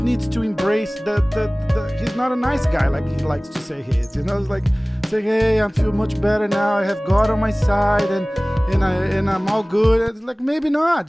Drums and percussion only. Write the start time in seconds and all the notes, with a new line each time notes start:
0.23 closed hi-hat
0.59 snare, clap, closed hi-hat
0.96 closed hi-hat
1.17 kick, closed hi-hat
1.32 closed hi-hat
1.69 kick, closed hi-hat
1.89 closed hi-hat
2.07 snare, clap, closed hi-hat
2.43 closed hi-hat
2.64 kick
2.79 kick, closed hi-hat
3.19 closed hi-hat
3.55 snare, clap, closed hi-hat
3.91 kick, closed hi-hat
4.14 closed hi-hat
4.28 closed hi-hat
4.66 kick, closed hi-hat
4.86 closed hi-hat
5.04 snare, clap, closed hi-hat
5.40 closed hi-hat
5.76 kick, closed hi-hat
6.15 closed hi-hat
6.51 snare, clap, closed hi-hat
6.89 closed hi-hat
7.10 kick, closed hi-hat
7.24 closed hi-hat
7.62 kick, closed hi-hat
7.82 closed hi-hat
7.99 snare, clap, closed hi-hat
8.36 closed hi-hat
8.57 kick
8.72 kick, closed hi-hat
9.11 closed hi-hat
9.31 snare, closed hi-hat
9.47 snare, clap, closed hi-hat
9.84 kick, closed hi-hat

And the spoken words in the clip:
needs to embrace the, the the he's not a nice guy like he likes to say he is. You know, it's like saying, "Hey, I feel much better now. I have God on my side, and and I and I'm all good." It's like maybe not.